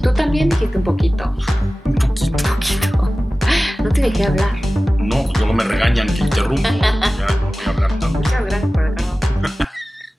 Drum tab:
HH |----------------|----------------|--o---o---o---o-|--o---o---o---o-|
CP |-x--x-------x---|----x-------x---|-x--x-------x---|----x-------x---|
T2 |----------------|--o--o---------o|----------------|--o--o---------o|
CG |-----o----o----o|-----o----o----o|-----o----o----o|-----o----o----o|
BD |o---o---o---o---|o---o---o---o---|o---o---o---o---|o---o---o---o---|

HH |--o---o---o---o-|
CP |-x--x-------x---|
T2 |----------------|
CG |-----o----o----o|
BD |o---o---o---o---|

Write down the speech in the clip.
Tú también dijiste un poquito. Un poquito. Un poquito. No te dejé hablar. No, luego me regañan que interrumpo. ya no voy a hablar tanto. Muchas gracias por dejarme hablar.